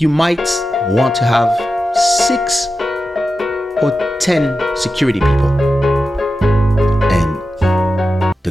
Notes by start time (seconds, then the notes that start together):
0.38 F#4 A#4 C#5 F5
0.73 F#4 A#4 F5
0.97 F#4 A#4 C#5 F5
1.34 F#4 A#4 F5
1.58 F#4 A#4 C#5 F5
1.96 F#4 A#4 F5
2.18 F#4 A#4 C#5 F5
2.79 F#4 A#4 B4 D#5
3.16 F#4 A#4 D#5
3.39 F#4 A#4 B4 D#5
3.77 F#4 A#4 D#5
3.99 F#4 A#4 B4 D#5
4.36 F#4 A#4 D#5
4.59 F#4 A#4 B4 D#5
5.21 C#2 F4 G#4 B4 C#5
5.59 F4 G#4 C#5
5.82 F4 G#4 B4 C#5
6.18 F4 G#4 C#5
6.41 G#1 F4 G#4 B4 C#5
6.78 F4 G#4 C#5
7.01 F4 G#4 B4 C#5
7.61 F#2 D#4 F#4 A#4 C#5
7.98 D#4 F#4 C#5
8.21 D#4 F#4 A#4 C#5